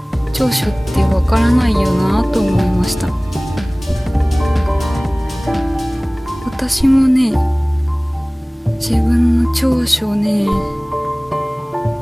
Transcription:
0.13 C2 A#3 C4 D#4 G4 A#4 C5 A#5, kick, tambourine, shaker
0.27 cross-stick, tambourine, shaker
0.38 C3 G5, open hi-hat, tambourine, shaker
0.51 C3, cross-stick, tambourine, shaker
0.62 C2, kick, snare, tambourine, shaker
0.76 shaker
0.86 C3 A#3 C4 D#4 G4 A#4, open hi-hat, tambourine, shaker
1.01 C3, tambourine, shaker
1.11 C2, kick, tambourine, shaker
1.25 tambourine, shaker
1.36 C3, open hi-hat, tambourine, shaker
1.50 C3 C6, tambourine, shaker
1.61 C2, kick, snare, tambourine, shaker
1.74 tambourine, shaker
1.85 C3, open hi-hat, tambourine, shaker
1.99 C3, tambourine, shaker
2.09 F2 A3 C4 D#4 F4 A4 D#5 A5, kick, tambourine, shaker
2.24 cross-stick, tambourine, shaker
2.34 F1 A5, open hi-hat, tambourine, shaker
2.48 F1, cross-stick, tambourine, shaker
2.58 F2, kick, snare, tambourine, shaker
2.73 tambourine, shaker
2.83 F1 A3 C4 D#4 F4 A4, open hi-hat, tambourine, shaker
2.97 F1, tambourine, shaker
3.08 F2, kick, tambourine, shaker
3.22 tambourine, shaker
3.32 F1, open hi-hat, tambourine, shaker
3.47 F1, tambourine, shaker
3.57 F2, kick, snare, tambourine, shaker
3.71 tambourine, shaker
3.82 D#2 D#3 D5 G5, open hi-hat, tambourine, shaker
3.96 A#1, tambourine, shaker
4.06 D#2 A#3 D4 D#4 G4 A#4, kick, tambourine, shaker
4.20 cross-stick, tambourine, shaker
4.31 A#1 G5, open hi-hat, tambourine, shaker
4.45 A#1, cross-stick, tambourine, shaker
4.56 D#2, kick, snare, tambourine, shaker
4.70 shaker
4.79 A#1 A#3 D4 D#4 G4 A#4 A#5, open hi-hat, tambourine, shaker
4.94 A#1, tambourine, shaker
5.04 D#2, kick, tambourine, shaker
5.19 tambourine, shaker
5.29 A#1, open hi-hat, tambourine, shaker
5.43 A#1, tambourine, shaker
5.54 D#2, kick, snare, tambourine, shaker
5.67 tambourine, shaker
5.79 A#1, open hi-hat, tambourine, shaker
5.92 A#1, tambourine, shaker
6.02 G2 A#3 D4 F4 G4 A#4 G5, kick, tambourine, shaker
6.17 cross-stick, tambourine, shaker
6.27 G1, open hi-hat, tambourine, shaker
6.41 G1 G5, cross-stick, tambourine, shaker
6.52 G2, kick, snare, tambourine, shaker
6.66 tambourine, shaker
6.76 G1 A#3 D4 F4 G4 A#4 A#5, open hi-hat, tambourine, shaker
6.91 G1, tambourine, shaker
7.02 G2, kick, tambourine, shaker
7.15 tambourine, shaker
7.26 G1, open hi-hat, tambourine, shaker
7.40 G1, tambourine, shaker
7.50 G2, kick, snare, tambourine, shaker
7.64 tambourine, shaker
7.75 G1, open hi-hat, tambourine, shaker
7.88 G1, tambourine, shaker

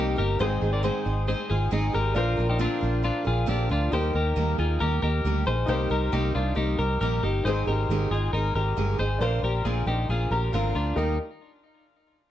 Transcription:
Already playing: C2 C3 G3 A#3 C4 D#4 G4 A#4
0.16 G1 A#3 D#4 G4 A#4
0.39 G#1 G#2 D#3 G#3 C4 D#4 G#4 C5
0.61 G#1 G#3 C4 D#4 G#4
0.73 A#4 D5
0.83 G#2 D#3 G#3 C4 D#4 G#4 C5
1.04 G#1 G#3 C4 D#4 G#4
1.27 G#3 C4 D#4 G#4 C5
1.50 G#1 G#3 C4 D#4 F4 G#4
1.71 G#1 G#2 D#3 G#3 C4 D#4 G#4
1.94 G#1 G#3 C4 D#4 G4 G#4 A#4
2.14 A#1 A#2 D3 F3 C4 D4 F4 A#4 C5
2.37 A#1 F3 C4 D4 A#4
2.50 D#4 G4
2.59 A#2 D3 F3 C4 D4 F4 A#4
2.81 A#1 F3 C4 D4 A#4
3.02 F3 C4 D4 F4 A#4
3.24 A#1 F3 C4 D4 F4 G#4 A#4
3.46 A#1 A#2 D3 F3 C4 D4 G4 A#4
3.50 D4
3.69 D2 F3 C4 D4 F4 A#4
3.91 D#2 D#3 G3 A#3 D#4 G4 A#4 C5
4.13 D#2 A#3 D#4 G4 A#4
4.36 D#2 D#3 G3 A#3 D#4 A#4
4.58 D#2 A#3 D#4 F4 G#4 A#4
4.80 D#2 G3 A#3 D#4 G4 A#4
5.02 D#2 A#3 D#4 G4 A#4
5.25 D2 D#3 G3 A#3 D#4 A#4
5.46 A#1 A#3 D#4 G#4 A#4 C5
5.66 C2 C3 G3 A#3 D#4 G4 A#4 C5
5.90 C2 A#3 D#4 G4 A#4
6.12 C2 C3 G3 A#3 D#4 G4 A#4
6.35 C2 A#3 D4 D#4 F4 A#4
6.55 C2 G3 A#3 D#4 G4 A#4
6.79 C2 A#3 D#4 G4 A#4
7.01 A#1 C3 G3 A#3 D#4 G4 A#4
7.23 G1 A#3 D#4 G4 A#4
7.44 G#1 G#2 D#3 G#3 C4 D#4 G#4 C5
7.67 G#1 G#3 C4 D#4 G4 G#4 A#4
7.89 G#1 G#2 D#3 G#3 C4 D#4 G#4
8.11 G#1 G#3 C4 D#4 F4 G#4
8.33 G#1 G#3 C4 D#4 G#4 A#4
8.55 G#1 G#3 C4 D#4 G4 G#4 A#4
8.77 G1 G#2 D#3 G#3 C4 D#4 G#4
8.98 G#1 G#3 C4 D#4 G#4 C5
9.19 A#1 A#2 D3 F3 C4 D4 A#4 C5
9.23 F4 A#4
9.43 A#1 F3 C4 D4 G4 A#4
9.65 A#1 A#2 D3 F3 C4 D4 F4 G#4 A#4
9.86 A#1 F3 C4 D4 D#4 G4 A#4
10.09 A#1 F3 C4 D4 F4 G#4 A#4
10.31 A#1 F3 C4 D4 G4 A#4 A#5
10.52 G#1 A#2 D3 F3 C4 D4 F4 A#4 F5
10.75 D2 F3 C4 D4 F4 A#4
10.96 D#2 D#3 G3 A#3 D#4 G4 A#4

